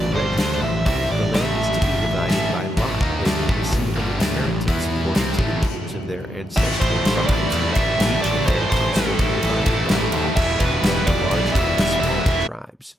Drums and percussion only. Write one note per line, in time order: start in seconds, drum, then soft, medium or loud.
0.38 snare loud
0.38 open hi-hat medium
0.86 kick medium
0.86 open hi-hat medium
1.34 snare loud
1.34 open hi-hat medium
1.72 snare soft
1.82 kick loud
1.82 open hi-hat medium
2.30 snare loud
2.30 open hi-hat soft
2.77 kick medium
2.77 open hi-hat soft
3.01 kick medium
3.25 snare loud
3.25 open hi-hat soft
3.49 kick loud
3.73 kick medium
3.73 open hi-hat medium
4.20 snare loud
4.20 open hi-hat medium
4.68 kick medium
4.68 open hi-hat medium
5.15 snare loud
5.15 open hi-hat medium
5.39 kick loud
5.62 kick loud
5.62 crash medium
6.57 kick loud
6.57 crash loud
6.82 kick medium
6.82 ride medium
7.05 snare loud
7.05 ride medium
7.29 kick loud
7.29 ride medium
7.52 ride loud
7.75 kick loud
7.75 ride medium
8.00 snare loud
8.00 ride loud
8.24 ride medium
8.48 kick loud
8.48 ride loud
8.72 kick medium
8.72 ride medium
8.96 snare loud
8.96 ride loud
9.19 kick medium
9.19 ride medium
9.43 ride loud
9.66 kick medium
9.66 ride medium
9.89 snare loud
9.89 ride loud
10.12 ride medium
10.36 kick loud
10.36 crash loud
10.60 kick medium
10.60 ride medium
10.83 snare loud
10.83 ride loud
11.07 kick loud
11.07 ride medium
11.31 ride loud
11.45 snare soft
11.55 kick loud
11.55 ride medium
11.78 snare loud
11.78 ride loud
12.03 ride medium
12.26 kick loud
12.26 ride loud